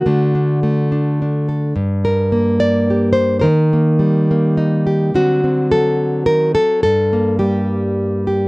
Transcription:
0.00 1.76 F#4 medium
0.06 1.73 D3 medium
0.06 0.63 A3 medium
0.06 0.35 D4 medium
0.35 0.91 D4 soft
0.63 1.73 A3 medium
0.92 1.20 D4 soft
1.22 1.74 D4 soft
1.49 1.73 A4 soft
1.76 3.46 G2 medium
2.05 2.60 A#4 medium
2.32 3.42 A#3 medium
2.60 3.12 D5 loud
2.90 3.43 G4 soft
3.13 3.36 C5 medium
3.40 5.10 D#3 medium
3.40 4.85 A#4 medium
3.40 3.46 C5 medium
3.73 4.30 A#3 soft
3.99 5.10 G3 medium
4.31 5.15 A#3 soft
4.57 5.11 D#4 soft
4.87 5.15 G4 medium
5.14 6.27 D3 medium
5.14 5.71 F#3 soft
5.14 5.43 C4 soft
5.14 6.28 F#4 loud
5.44 6.81 C4 soft
5.72 6.53 F#3 medium
5.72 6.26 A4 loud
6.26 6.56 D#3 medium
6.26 6.54 A#4 loud
6.54 6.83 F#3 medium
6.54 6.82 A4 loud
6.83 8.48 G2 medium
6.83 7.39 A4 loud
7.13 8.48 A#3 soft
7.39 8.48 G3 medium
7.39 8.26 G4 medium
8.27 8.48 G4 soft

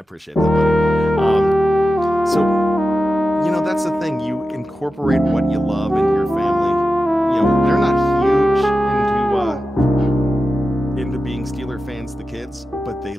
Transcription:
0.36 5.07 D#2 soft
0.36 5.07 D#3 soft
0.36 2.31 G3 soft
0.36 5.08 F4 soft
0.36 1.20 A#4 medium
0.36 5.08 D5 soft
1.18 1.99 G4 medium
1.98 2.79 F4 medium
2.32 5.07 G3 soft
2.32 5.07 A#3 soft
2.32 5.08 D#4 soft
2.32 5.09 G4 soft
2.78 4.70 D#4 medium
5.02 7.40 D2 soft
5.02 7.41 D3 soft
5.08 7.43 F3 soft
5.08 7.44 C4 soft
5.13 7.45 E5 soft
5.90 6.24 G4 medium
6.30 7.08 F4 medium
7.06 7.46 E4 medium
7.40 9.76 C#2 soft
7.40 9.77 C#3 soft
7.40 9.78 G#3 soft
7.40 9.78 B3 soft
7.40 8.24 F4 medium
7.45 9.78 F4 soft
8.22 8.61 G4 medium
8.63 9.55 G#4 medium
9.77 13.14 C2 soft
9.77 13.14 C3 soft
9.77 13.14 A#3 soft
9.77 13.14 D4 soft
9.77 13.14 D#4 soft
9.77 13.14 F4 soft
12.73 13.14 G4 soft

